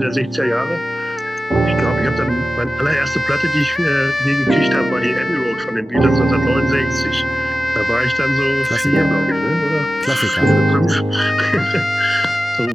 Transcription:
0, 0, Header, 1, 3, 480
1, 0, Start_track
1, 0, Tempo, 1115242
1, 653, Time_signature, 4, 2, 24, 8
1, 5473, End_track
2, 0, Start_track
2, 0, Title_t, "Muted trumpet"
2, 0, Program_c, 0, 59
2, 181, Note_on_c, 0, 70, 59
2, 505, Note_on_c, 0, 69, 68
2, 512, Note_off_c, 0, 70, 0
2, 986, Note_on_c, 0, 72, 68
2, 992, Note_off_c, 0, 69, 0
2, 1140, Note_off_c, 0, 72, 0
2, 1144, Note_on_c, 0, 72, 80
2, 1619, Note_on_c, 0, 74, 81
2, 1626, Note_off_c, 0, 72, 0
2, 1939, Note_on_c, 0, 70, 66
2, 1946, Note_off_c, 0, 74, 0
2, 2106, Note_on_c, 0, 69, 63
2, 2113, Note_off_c, 0, 70, 0
2, 2497, Note_off_c, 0, 69, 0
2, 2574, Note_on_c, 0, 72, 76
2, 4010, Note_on_c, 0, 70, 75
2, 4017, Note_off_c, 0, 72, 0
2, 4326, Note_on_c, 0, 72, 80
2, 4332, Note_off_c, 0, 70, 0
2, 4653, Note_off_c, 0, 72, 0
2, 4815, Note_on_c, 0, 75, 78
2, 4983, Note_on_c, 0, 77, 90
2, 4990, Note_off_c, 0, 75, 0
2, 5454, Note_off_c, 0, 77, 0
2, 5457, Note_on_c, 0, 75, 84
2, 5473, Note_off_c, 0, 75, 0
2, 5473, End_track
3, 0, Start_track
3, 0, Title_t, "Grand piano"
3, 0, Program_c, 1, 0
3, 0, Control_c, 1, 64, 127
3, 0, Note_on_c, 1, 46, 47
3, 0, Note_on_c, 1, 55, 48
3, 0, Note_on_c, 1, 60, 47
3, 0, Note_on_c, 1, 62, 46
3, 0, Note_on_c, 1, 67, 52
3, 643, Note_off_c, 1, 46, 0
3, 647, Note_on_c, 1, 39, 44
3, 649, Note_off_c, 1, 55, 0
3, 649, Note_on_c, 1, 46, 40
3, 654, Note_off_c, 1, 60, 0
3, 655, Note_off_c, 1, 62, 0
3, 655, Note_on_c, 1, 53, 37
3, 659, Control_c, 1, 64, 0
3, 661, Note_on_c, 1, 62, 44
3, 663, Note_off_c, 1, 67, 0
3, 669, Note_on_c, 1, 67, 49
3, 721, Control_c, 1, 64, 127
3, 1921, Note_on_c, 1, 48, 35
3, 1922, Note_on_c, 1, 55, 32
3, 1928, Note_on_c, 1, 58, 32
3, 1933, Note_on_c, 1, 63, 34
3, 1933, Note_on_c, 1, 65, 43
3, 2552, Note_off_c, 1, 39, 0
3, 2556, Note_off_c, 1, 46, 0
3, 2558, Note_off_c, 1, 53, 0
3, 2558, Note_on_c, 1, 39, 45
3, 2562, Note_on_c, 1, 46, 43
3, 2564, Note_on_c, 1, 53, 47
3, 2565, Note_off_c, 1, 48, 0
3, 2565, Note_off_c, 1, 55, 0
3, 2568, Note_off_c, 1, 58, 0
3, 2570, Note_off_c, 1, 63, 0
3, 2570, Note_off_c, 1, 65, 0
3, 2570, Note_on_c, 1, 60, 40
3, 2571, Note_off_c, 1, 62, 0
3, 2572, Control_c, 1, 64, 0
3, 2572, Note_on_c, 1, 49, 44
3, 2574, Note_off_c, 1, 67, 0
3, 2581, Note_on_c, 1, 67, 55
3, 2639, Control_c, 1, 64, 127
3, 3843, Note_on_c, 1, 51, 34
3, 3847, Note_on_c, 1, 55, 29
3, 3851, Note_on_c, 1, 61, 31
3, 3853, Note_off_c, 1, 67, 0
3, 3855, Note_on_c, 1, 63, 30
3, 3859, Note_on_c, 1, 67, 36
3, 4483, Note_off_c, 1, 51, 0
3, 4486, Note_off_c, 1, 39, 0
3, 4486, Note_on_c, 1, 44, 43
3, 4488, Note_off_c, 1, 46, 0
3, 4489, Note_off_c, 1, 53, 0
3, 4489, Note_on_c, 1, 51, 39
3, 4491, Note_off_c, 1, 55, 0
3, 4492, Note_off_c, 1, 60, 0
3, 4493, Note_off_c, 1, 49, 0
3, 4494, Note_off_c, 1, 61, 0
3, 4495, Control_c, 1, 64, 0
3, 4496, Note_off_c, 1, 63, 0
3, 4497, Note_on_c, 1, 58, 39
3, 4498, Note_off_c, 1, 67, 0
3, 4499, Note_on_c, 1, 60, 40
3, 4507, Note_on_c, 1, 67, 43
3, 4575, Control_c, 1, 64, 127
3, 5473, Note_off_c, 1, 44, 0
3, 5473, Note_off_c, 1, 51, 0
3, 5473, Note_off_c, 1, 58, 0
3, 5473, Note_off_c, 1, 60, 0
3, 5473, Note_off_c, 1, 67, 0
3, 5473, End_track
0, 0, End_of_file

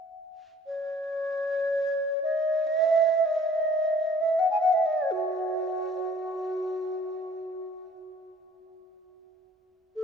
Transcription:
0, 0, Header, 1, 2, 480
1, 0, Start_track
1, 0, Tempo, 500000
1, 9629, End_track
2, 0, Start_track
2, 0, Title_t, "Alto flute"
2, 0, Program_c, 0, 73
2, 635, Note_on_c, 0, 73, 80
2, 2102, Note_off_c, 0, 73, 0
2, 2140, Note_on_c, 0, 75, 76
2, 2562, Note_on_c, 0, 76, 86
2, 2576, Note_off_c, 0, 75, 0
2, 3120, Note_on_c, 0, 75, 79
2, 3134, Note_off_c, 0, 76, 0
2, 4041, Note_on_c, 0, 76, 69
2, 4055, Note_off_c, 0, 75, 0
2, 4213, Note_on_c, 0, 78, 72
2, 4228, Note_off_c, 0, 76, 0
2, 4317, Note_off_c, 0, 78, 0
2, 4323, Note_on_c, 0, 80, 76
2, 4411, Note_off_c, 0, 80, 0
2, 4417, Note_on_c, 0, 78, 75
2, 4536, Note_on_c, 0, 76, 74
2, 4550, Note_off_c, 0, 78, 0
2, 4660, Note_on_c, 0, 75, 81
2, 4674, Note_off_c, 0, 76, 0
2, 4778, Note_on_c, 0, 73, 76
2, 4792, Note_off_c, 0, 75, 0
2, 4905, Note_on_c, 0, 66, 73
2, 4920, Note_off_c, 0, 73, 0
2, 7664, Note_off_c, 0, 66, 0
2, 9558, Note_on_c, 0, 69, 64
2, 9629, Note_off_c, 0, 69, 0
2, 9629, End_track
0, 0, End_of_file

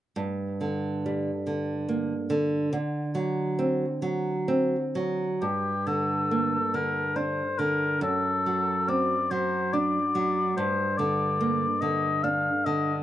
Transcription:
0, 0, Header, 1, 3, 480
1, 0, Start_track
1, 0, Key_signature, -2, "minor"
1, 0, Tempo, 891530
1, 85, Time_signature, 3, 2, 24, 8
1, 563, Tempo, 842697
1, 2003, Tempo, 909091
1, 3443, Tempo, 862069
1, 4883, Tempo, 836820
1, 7258, End_track
2, 0, Start_track
2, 0, Title_t, "Oboe"
2, 0, Program_c, 0, 68
2, 2973, Note_on_c, 0, 67, 40
2, 3216, Note_on_c, 0, 69, 44
2, 3224, Note_off_c, 0, 67, 0
2, 3690, Note_on_c, 0, 70, 41
2, 3698, Note_off_c, 0, 69, 0
2, 3922, Note_on_c, 0, 72, 41
2, 3931, Note_off_c, 0, 70, 0
2, 4157, Note_on_c, 0, 70, 42
2, 4165, Note_off_c, 0, 72, 0
2, 4398, Note_off_c, 0, 70, 0
2, 4402, Note_on_c, 0, 69, 44
2, 4884, Note_on_c, 0, 74, 42
2, 4892, Note_off_c, 0, 69, 0
2, 5126, Note_on_c, 0, 72, 47
2, 5134, Note_off_c, 0, 74, 0
2, 5367, Note_on_c, 0, 74, 44
2, 5375, Note_off_c, 0, 72, 0
2, 5843, Note_off_c, 0, 74, 0
2, 5847, Note_on_c, 0, 72, 47
2, 6080, Note_on_c, 0, 74, 41
2, 6089, Note_off_c, 0, 72, 0
2, 6558, Note_on_c, 0, 75, 50
2, 6567, Note_off_c, 0, 74, 0
2, 6801, Note_on_c, 0, 77, 47
2, 6810, Note_off_c, 0, 75, 0
2, 7042, Note_on_c, 0, 75, 44
2, 7050, Note_off_c, 0, 77, 0
2, 7212, Note_off_c, 0, 75, 0
2, 7258, End_track
3, 0, Start_track
3, 0, Title_t, "Nylon-string guitar"
3, 0, Program_c, 1, 24
3, 86, Note_on_c, 1, 43, 32
3, 327, Note_on_c, 1, 50, 25
3, 570, Note_on_c, 1, 55, 27
3, 708, Note_off_c, 1, 50, 0
3, 803, Note_on_c, 1, 50, 27
3, 948, Note_off_c, 1, 55, 0
3, 1041, Note_on_c, 1, 58, 28
3, 1181, Note_off_c, 1, 50, 0
3, 1277, Note_on_c, 1, 50, 29
3, 1420, Note_off_c, 1, 58, 0
3, 1493, Note_off_c, 1, 43, 0
3, 1514, Note_off_c, 1, 50, 0
3, 1520, Note_on_c, 1, 50, 37
3, 1760, Note_on_c, 1, 54, 30
3, 2010, Note_on_c, 1, 60, 31
3, 2146, Note_off_c, 1, 54, 0
3, 2239, Note_on_c, 1, 54, 35
3, 2386, Note_off_c, 1, 60, 0
3, 2482, Note_on_c, 1, 60, 35
3, 2626, Note_off_c, 1, 54, 0
3, 2731, Note_on_c, 1, 54, 33
3, 2879, Note_off_c, 1, 60, 0
3, 2955, Note_off_c, 1, 50, 0
3, 2976, Note_off_c, 1, 54, 0
3, 2976, Note_on_c, 1, 43, 33
3, 3214, Note_on_c, 1, 50, 25
3, 3450, Note_on_c, 1, 58, 25
3, 3591, Note_off_c, 1, 50, 0
3, 3688, Note_on_c, 1, 50, 28
3, 3828, Note_off_c, 1, 58, 0
3, 3920, Note_on_c, 1, 62, 27
3, 4062, Note_off_c, 1, 50, 0
3, 4160, Note_on_c, 1, 50, 26
3, 4301, Note_off_c, 1, 62, 0
3, 4377, Note_off_c, 1, 43, 0
3, 4395, Note_on_c, 1, 42, 36
3, 4400, Note_off_c, 1, 50, 0
3, 4647, Note_on_c, 1, 54, 25
3, 4881, Note_on_c, 1, 60, 26
3, 5033, Note_off_c, 1, 54, 0
3, 5125, Note_on_c, 1, 54, 29
3, 5272, Note_off_c, 1, 60, 0
3, 5369, Note_on_c, 1, 62, 28
3, 5511, Note_off_c, 1, 54, 0
3, 5607, Note_on_c, 1, 54, 27
3, 5751, Note_off_c, 1, 62, 0
3, 5823, Note_off_c, 1, 42, 0
3, 5846, Note_off_c, 1, 54, 0
3, 5851, Note_on_c, 1, 43, 35
3, 6088, Note_on_c, 1, 50, 27
3, 6327, Note_on_c, 1, 58, 29
3, 6465, Note_off_c, 1, 50, 0
3, 6564, Note_on_c, 1, 50, 28
3, 6707, Note_off_c, 1, 58, 0
3, 6805, Note_on_c, 1, 62, 29
3, 6947, Note_off_c, 1, 50, 0
3, 7048, Note_on_c, 1, 50, 32
3, 7189, Note_off_c, 1, 62, 0
3, 7258, Note_off_c, 1, 43, 0
3, 7258, Note_off_c, 1, 50, 0
3, 7258, End_track
0, 0, End_of_file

